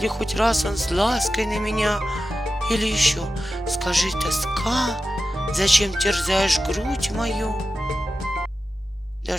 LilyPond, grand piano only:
\new Staff \with { instrumentName = "Grand piano" } { \time 4/4 \key c \dorian \tempo 4 = 198 <d d' d''>8 <g g' a'>4 <ees ees' ees''>4 <g g' c''>4 <f f' f''>8 | <f f' f''>4 <a a' c''>8 <ees ees' ees''>4 <g g' c''>4 <d d' d''>8~ | <d d' d''>8 <g g' a'>4 <ees ees' ees''>4 <g g' c''>4 <f f' f''>8 | <f f' f''>4 <a a' c''>8 <ees ees' ees''>4 <g g' c''>4 <d d' d''>8~ |
<d d' d''>8 <g g' a'>4 <ees ees' ees''>4 <g g' c''>4 <f f' f''>8 | <f f' f''>4 <a a' c''>8 <ees ees' ees''>4 <g g' c''>4 <d d' d''>8~ | <d d' d''>8 <g g' a'>4 <ees ees' ees''>4 <g g' c''>4 <f f' f''>8 | }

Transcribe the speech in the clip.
ли хоть раз он с лаской на меня?» Или еще «Скажи, тоска, зачем терзаешь грудь мою?» «Да